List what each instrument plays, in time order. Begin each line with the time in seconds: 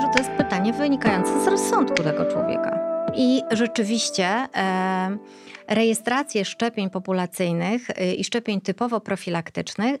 Already playing: 808-style bass A1, grand piano G3 B3 D4 E4 A4, ambient pad A3 D4 A4, soft synth lead A5
0.17 soft synth lead G5, finger snap
0.39 808-style bass A1, kick
1.06 grand piano G3 B3 D4 E4 A4, kick
1.90 soft synth lead C#5
1.97 soft synth lead D5, finger snap
2.35 soft synth lead D#5
2.42 soft synth lead E5
3.08 kick
3.46 soft synth lead E5
3.53 kick
3.76 soft synth lead D5, finger snap
4.64 grand piano G3 B3 D4 E4 A4
5.55 soft synth lead D5, finger snap
6.00 soft synth lead E5
6.44 soft synth lead E5
7.34 finger snap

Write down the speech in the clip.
że to jest pytanie wynikające z rozsądku tego człowieka. I rzeczywiście e, rejestracje szczepień populacyjnych e, i szczepień typowo profilaktycznych